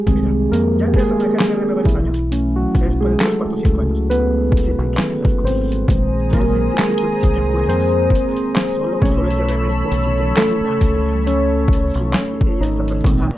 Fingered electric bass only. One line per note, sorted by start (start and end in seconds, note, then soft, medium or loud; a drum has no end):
0.07 0.46 C2 medium
0.52 0.91 F2 loud
1.86 2.65 B1 medium
2.75 3.15 B1 loud
3.45 muted fingered electric bass stroke soft
3.65 4.75 C#2 medium
4.79 4.96 B1 medium
5.44 5.83 G#1 medium
5.89 6.68 A#1 loud
7.23 7.63 C2 loud
7.68 8.07 F2 medium
9.02 9.81 B1 medium
9.91 10.31 B1 medium
10.61 muted fingered electric bass stroke soft
10.81 11.91 C#2 medium
11.95 12.13 B1 medium
12.60 13.00 G#1 medium
13.04 13.31 A#1 loud